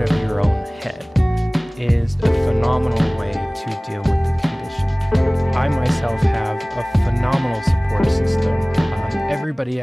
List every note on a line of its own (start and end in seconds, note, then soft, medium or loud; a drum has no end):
0.00 0.61 G1 loud
0.00 2.19 A3 medium
0.00 2.20 B3 medium
0.00 2.22 D4 medium
0.00 0.41 A4 medium
0.00 2.23 F#5 medium
0.07 snare loud
0.07 closed hi-hat medium
0.07 shaker medium
0.29 shaker soft
0.43 1.13 G4 medium
0.43 kick medium
0.43 shaker soft
0.66 shaker medium
0.80 closed hi-hat medium
0.80 shaker medium
1.01 shaker soft
1.16 1.47 A1 medium
1.16 1.71 F#4 medium
1.16 kick medium
1.16 closed hi-hat soft
1.16 shaker soft
1.37 shaker medium
1.53 snare loud
1.53 closed hi-hat medium
1.53 shaker medium
1.75 shaker soft
1.89 2.19 F#1 medium
1.89 kick medium
1.89 shaker medium
2.11 shaker medium
2.22 3.50 F1 loud
2.22 5.09 A3 medium
2.22 5.10 C4 medium
2.22 9.45 G4 medium
2.22 9.45 E5 medium
2.22 9.45 G5 medium
2.22 9.45 A5 medium
2.22 kick loud
2.22 closed hi-hat medium
2.22 shaker medium
2.27 5.12 E4 medium
2.27 5.13 G4 medium
2.27 3.30 A4 medium
2.46 shaker soft
2.64 closed hi-hat soft
2.64 shaker soft
2.83 shaker medium
2.96 snare loud
2.96 closed hi-hat medium
2.96 shaker medium
3.18 shaker soft
3.33 4.03 G4 medium
3.33 shaker soft
3.55 shaker medium
3.70 closed hi-hat medium
3.70 shaker soft
3.90 shaker soft
4.05 4.36 E1 medium
4.05 5.16 G4 medium
4.05 kick medium
4.05 closed hi-hat soft
4.05 shaker soft
4.26 shaker soft
4.43 snare loud
4.43 closed hi-hat medium
4.43 shaker medium
4.64 shaker soft
4.78 5.09 F#1 medium
4.78 shaker soft
4.78 shaker medium
5.00 shaker soft
5.12 6.39 F1 loud
5.12 7.98 A3 medium
5.12 7.99 C4 medium
5.12 kick loud
5.12 closed hi-hat medium
5.12 shaker medium
5.16 5.24 G4 medium
5.16 6.20 A4 loud
5.16 8.01 E5 medium
5.26 8.05 A4 medium
5.35 shaker soft
5.53 closed hi-hat soft
5.53 shaker soft
5.73 shaker soft
5.86 snare loud
5.86 closed hi-hat medium
5.86 shaker medium
6.08 shaker soft
6.22 6.92 G4 medium
6.22 kick medium
6.22 shaker soft
6.45 shaker medium
6.60 closed hi-hat medium
6.60 shaker soft
6.80 shaker soft
6.95 7.25 G1 loud
6.95 kick medium
6.95 closed hi-hat soft
6.95 shaker soft
6.97 7.50 F4 medium
6.97 shaker medium
7.16 shaker soft
7.32 snare loud
7.32 closed hi-hat medium
7.32 shaker medium
7.53 shaker soft
7.67 7.98 F#1 medium
7.67 kick medium
7.67 shaker medium
7.89 shaker soft
8.00 8.09 G3 medium
8.00 9.45 C4 medium
8.00 kick loud
8.04 9.29 F1 loud
8.04 9.45 A3 medium
8.04 9.45 E4 medium
8.04 9.45 G4 medium
8.04 9.09 A4 medium
8.04 closed hi-hat medium
8.04 shaker medium
8.24 shaker soft
8.42 closed hi-hat soft
8.42 shaker soft
8.61 shaker soft
8.74 snare loud
8.74 closed hi-hat medium
8.74 shaker medium
8.96 shaker soft
9.10 9.45 G4 medium
9.10 shaker medium
9.33 shaker medium